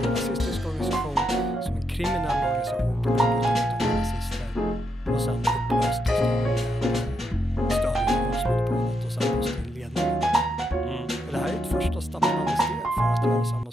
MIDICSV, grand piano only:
0, 0, Header, 1, 2, 480
1, 0, Start_track
1, 0, Key_signature, -5, "minor"
1, 0, Tempo, 376884
1, 681, Time_signature, 3, 2, 24, 8
1, 17362, End_track
2, 0, Start_track
2, 0, Title_t, "Grand piano"
2, 0, Program_c, 0, 0
2, 0, Note_on_c, 0, 77, 64
2, 0, Note_on_c, 0, 82, 98
2, 36, Note_on_c, 0, 49, 57
2, 40, Note_on_c, 0, 58, 50
2, 52, Note_on_c, 0, 60, 52
2, 57, Note_on_c, 0, 70, 66
2, 162, Note_off_c, 0, 82, 0
2, 171, Note_off_c, 0, 77, 0
2, 649, Note_off_c, 0, 49, 0
2, 651, Note_off_c, 0, 58, 0
2, 657, Note_off_c, 0, 60, 0
2, 660, Note_off_c, 0, 70, 0
2, 1006, Note_on_c, 0, 53, 60
2, 1013, Note_on_c, 0, 58, 56
2, 1014, Note_on_c, 0, 61, 56
2, 1025, Note_on_c, 0, 66, 66
2, 1151, Note_off_c, 0, 53, 0
2, 1154, Note_off_c, 0, 58, 0
2, 1155, Note_off_c, 0, 61, 0
2, 1160, Note_off_c, 0, 66, 0
2, 1183, Note_on_c, 0, 84, 88
2, 1204, Note_on_c, 0, 78, 67
2, 1252, Note_off_c, 0, 84, 0
2, 1271, Note_off_c, 0, 78, 0
2, 1490, Note_on_c, 0, 82, 84
2, 1512, Note_on_c, 0, 78, 67
2, 1629, Note_off_c, 0, 78, 0
2, 1648, Note_on_c, 0, 78, 75
2, 1654, Note_off_c, 0, 82, 0
2, 1657, Note_on_c, 0, 53, 55
2, 1662, Note_on_c, 0, 58, 53
2, 1669, Note_on_c, 0, 61, 53
2, 1676, Note_on_c, 0, 66, 60
2, 1679, Note_on_c, 0, 73, 62
2, 1934, Note_off_c, 0, 53, 0
2, 1936, Note_off_c, 0, 58, 0
2, 1940, Note_off_c, 0, 61, 0
2, 1943, Note_off_c, 0, 66, 0
2, 1956, Note_off_c, 0, 73, 0
2, 1959, Note_on_c, 0, 77, 59
2, 1970, Note_off_c, 0, 78, 0
2, 1989, Note_on_c, 0, 73, 51
2, 2023, Note_off_c, 0, 77, 0
2, 2053, Note_off_c, 0, 73, 0
2, 2598, Note_on_c, 0, 81, 93
2, 2627, Note_on_c, 0, 77, 73
2, 2910, Note_off_c, 0, 77, 0
2, 2919, Note_on_c, 0, 80, 88
2, 2926, Note_off_c, 0, 81, 0
2, 2951, Note_on_c, 0, 77, 69
2, 3067, Note_off_c, 0, 77, 0
2, 3086, Note_on_c, 0, 77, 81
2, 3090, Note_off_c, 0, 80, 0
2, 3110, Note_on_c, 0, 72, 63
2, 3392, Note_off_c, 0, 72, 0
2, 3402, Note_on_c, 0, 75, 63
2, 3410, Note_off_c, 0, 77, 0
2, 3420, Note_on_c, 0, 72, 49
2, 3555, Note_off_c, 0, 75, 0
2, 3565, Note_off_c, 0, 72, 0
2, 3881, Note_on_c, 0, 49, 66
2, 3889, Note_on_c, 0, 58, 60
2, 3899, Note_on_c, 0, 60, 63
2, 3906, Note_on_c, 0, 68, 74
2, 4074, Note_on_c, 0, 82, 95
2, 4085, Note_on_c, 0, 77, 74
2, 4355, Note_off_c, 0, 82, 0
2, 4360, Note_off_c, 0, 77, 0
2, 4390, Note_on_c, 0, 80, 92
2, 4397, Note_on_c, 0, 77, 68
2, 4494, Note_off_c, 0, 49, 0
2, 4498, Note_off_c, 0, 58, 0
2, 4503, Note_off_c, 0, 60, 0
2, 4507, Note_off_c, 0, 68, 0
2, 4824, Note_off_c, 0, 80, 0
2, 4828, Note_off_c, 0, 77, 0
2, 4840, Note_on_c, 0, 53, 62
2, 4850, Note_on_c, 0, 57, 57
2, 4856, Note_on_c, 0, 63, 58
2, 4862, Note_on_c, 0, 81, 80
2, 4866, Note_on_c, 0, 68, 68
2, 4885, Note_on_c, 0, 77, 61
2, 4990, Note_off_c, 0, 53, 0
2, 4995, Note_off_c, 0, 57, 0
2, 4998, Note_off_c, 0, 63, 0
2, 5003, Note_off_c, 0, 68, 0
2, 5798, Note_on_c, 0, 53, 60
2, 5804, Note_on_c, 0, 57, 58
2, 5815, Note_on_c, 0, 63, 57
2, 5819, Note_on_c, 0, 68, 69
2, 5927, Note_off_c, 0, 81, 0
2, 5939, Note_off_c, 0, 77, 0
2, 5950, Note_off_c, 0, 53, 0
2, 5953, Note_off_c, 0, 57, 0
2, 5958, Note_off_c, 0, 63, 0
2, 5960, Note_off_c, 0, 68, 0
2, 6451, Note_on_c, 0, 49, 56
2, 6459, Note_on_c, 0, 58, 51
2, 6462, Note_on_c, 0, 60, 54
2, 6471, Note_on_c, 0, 68, 68
2, 6733, Note_off_c, 0, 49, 0
2, 6737, Note_off_c, 0, 58, 0
2, 6739, Note_off_c, 0, 60, 0
2, 6743, Note_off_c, 0, 68, 0
2, 6968, Note_on_c, 0, 82, 90
2, 7243, Note_off_c, 0, 82, 0
2, 7250, Note_on_c, 0, 49, 61
2, 7253, Note_on_c, 0, 58, 55
2, 7261, Note_on_c, 0, 60, 56
2, 7268, Note_on_c, 0, 68, 69
2, 7279, Note_on_c, 0, 80, 87
2, 7396, Note_off_c, 0, 49, 0
2, 7397, Note_off_c, 0, 58, 0
2, 7401, Note_off_c, 0, 60, 0
2, 7405, Note_off_c, 0, 68, 0
2, 7431, Note_off_c, 0, 80, 0
2, 7442, Note_on_c, 0, 77, 89
2, 7509, Note_off_c, 0, 77, 0
2, 7748, Note_on_c, 0, 75, 85
2, 7763, Note_on_c, 0, 68, 63
2, 7763, Note_on_c, 0, 72, 59
2, 7889, Note_on_c, 0, 49, 57
2, 7893, Note_off_c, 0, 68, 0
2, 7894, Note_on_c, 0, 58, 49
2, 7904, Note_on_c, 0, 60, 52
2, 7912, Note_on_c, 0, 68, 65
2, 8172, Note_off_c, 0, 49, 0
2, 8175, Note_off_c, 0, 58, 0
2, 8180, Note_off_c, 0, 60, 0
2, 8184, Note_off_c, 0, 68, 0
2, 8217, Note_on_c, 0, 73, 85
2, 8230, Note_off_c, 0, 75, 0
2, 8233, Note_on_c, 0, 65, 48
2, 8237, Note_on_c, 0, 68, 48
2, 8345, Note_off_c, 0, 72, 0
2, 8675, Note_off_c, 0, 65, 0
2, 8675, Note_on_c, 0, 49, 64
2, 8681, Note_on_c, 0, 58, 59
2, 8690, Note_on_c, 0, 60, 60
2, 8694, Note_on_c, 0, 65, 71
2, 8828, Note_off_c, 0, 49, 0
2, 8831, Note_off_c, 0, 58, 0
2, 8835, Note_off_c, 0, 60, 0
2, 8837, Note_off_c, 0, 65, 0
2, 9119, Note_off_c, 0, 73, 0
2, 9129, Note_off_c, 0, 68, 0
2, 9637, Note_on_c, 0, 49, 60
2, 9640, Note_on_c, 0, 58, 55
2, 9650, Note_on_c, 0, 60, 57
2, 9655, Note_on_c, 0, 68, 69
2, 9789, Note_off_c, 0, 49, 0
2, 9790, Note_off_c, 0, 58, 0
2, 9795, Note_off_c, 0, 60, 0
2, 9797, Note_off_c, 0, 68, 0
2, 9817, Note_on_c, 0, 75, 91
2, 10105, Note_off_c, 0, 75, 0
2, 10129, Note_on_c, 0, 79, 97
2, 10277, Note_off_c, 0, 79, 0
2, 10280, Note_on_c, 0, 80, 95
2, 10283, Note_on_c, 0, 49, 61
2, 10295, Note_on_c, 0, 58, 57
2, 10303, Note_on_c, 0, 60, 56
2, 10307, Note_on_c, 0, 68, 69
2, 10568, Note_off_c, 0, 49, 0
2, 10574, Note_off_c, 0, 58, 0
2, 10578, Note_off_c, 0, 60, 0
2, 10580, Note_off_c, 0, 68, 0
2, 10601, Note_on_c, 0, 77, 82
2, 10608, Note_off_c, 0, 80, 0
2, 10755, Note_off_c, 0, 77, 0
2, 10769, Note_on_c, 0, 72, 79
2, 10811, Note_on_c, 0, 65, 56
2, 10812, Note_on_c, 0, 68, 54
2, 11074, Note_on_c, 0, 49, 54
2, 11079, Note_off_c, 0, 68, 0
2, 11081, Note_on_c, 0, 58, 49
2, 11087, Note_on_c, 0, 60, 50
2, 11098, Note_on_c, 0, 68, 62
2, 11227, Note_off_c, 0, 49, 0
2, 11230, Note_off_c, 0, 58, 0
2, 11233, Note_off_c, 0, 60, 0
2, 11239, Note_off_c, 0, 68, 0
2, 11676, Note_off_c, 0, 72, 0
2, 11697, Note_off_c, 0, 65, 0
2, 11720, Note_on_c, 0, 49, 64
2, 11728, Note_on_c, 0, 58, 59
2, 11737, Note_on_c, 0, 60, 58
2, 11746, Note_on_c, 0, 68, 66
2, 12006, Note_off_c, 0, 49, 0
2, 12010, Note_off_c, 0, 58, 0
2, 12015, Note_off_c, 0, 60, 0
2, 12019, Note_off_c, 0, 68, 0
2, 12679, Note_on_c, 0, 51, 64
2, 12683, Note_on_c, 0, 54, 56
2, 12692, Note_on_c, 0, 61, 60
2, 12700, Note_on_c, 0, 65, 70
2, 12709, Note_on_c, 0, 77, 83
2, 12965, Note_off_c, 0, 51, 0
2, 12967, Note_off_c, 0, 54, 0
2, 12971, Note_off_c, 0, 61, 0
2, 12976, Note_off_c, 0, 65, 0
2, 12990, Note_off_c, 0, 77, 0
2, 13026, Note_on_c, 0, 80, 96
2, 13165, Note_off_c, 0, 80, 0
2, 13179, Note_on_c, 0, 82, 98
2, 13492, Note_on_c, 0, 78, 84
2, 13496, Note_off_c, 0, 82, 0
2, 13556, Note_off_c, 0, 78, 0
2, 13648, Note_on_c, 0, 73, 75
2, 13675, Note_on_c, 0, 65, 54
2, 13675, Note_on_c, 0, 66, 57
2, 14438, Note_on_c, 0, 51, 62
2, 14445, Note_off_c, 0, 65, 0
2, 14448, Note_on_c, 0, 54, 55
2, 14457, Note_on_c, 0, 61, 51
2, 14464, Note_on_c, 0, 65, 65
2, 14554, Note_off_c, 0, 73, 0
2, 14568, Note_off_c, 0, 66, 0
2, 14886, Note_off_c, 0, 51, 0
2, 14891, Note_off_c, 0, 54, 0
2, 14896, Note_off_c, 0, 61, 0
2, 14899, Note_off_c, 0, 65, 0
2, 14913, Note_on_c, 0, 51, 60
2, 14919, Note_on_c, 0, 54, 55
2, 14927, Note_on_c, 0, 61, 58
2, 14938, Note_on_c, 0, 65, 71
2, 15064, Note_off_c, 0, 51, 0
2, 15067, Note_off_c, 0, 54, 0
2, 15071, Note_off_c, 0, 61, 0
2, 15076, Note_off_c, 0, 65, 0
2, 15558, Note_on_c, 0, 51, 64
2, 15566, Note_on_c, 0, 54, 58
2, 15573, Note_on_c, 0, 61, 57
2, 15573, Note_on_c, 0, 82, 92
2, 15582, Note_on_c, 0, 65, 70
2, 15843, Note_off_c, 0, 51, 0
2, 15847, Note_off_c, 0, 54, 0
2, 15851, Note_off_c, 0, 61, 0
2, 15855, Note_off_c, 0, 65, 0
2, 15877, Note_on_c, 0, 80, 80
2, 15891, Note_off_c, 0, 82, 0
2, 16030, Note_off_c, 0, 80, 0
2, 16037, Note_on_c, 0, 82, 89
2, 16363, Note_off_c, 0, 82, 0
2, 16363, Note_on_c, 0, 84, 91
2, 16511, Note_off_c, 0, 84, 0
2, 16530, Note_on_c, 0, 84, 86
2, 16553, Note_on_c, 0, 80, 62
2, 16559, Note_on_c, 0, 77, 62
2, 16833, Note_on_c, 0, 49, 59
2, 16843, Note_on_c, 0, 58, 57
2, 16848, Note_on_c, 0, 60, 55
2, 16858, Note_on_c, 0, 68, 74
2, 16983, Note_off_c, 0, 49, 0
2, 16988, Note_off_c, 0, 58, 0
2, 16990, Note_off_c, 0, 60, 0
2, 16995, Note_off_c, 0, 68, 0
2, 17362, Note_off_c, 0, 77, 0
2, 17362, Note_off_c, 0, 80, 0
2, 17362, Note_off_c, 0, 84, 0
2, 17362, End_track
0, 0, End_of_file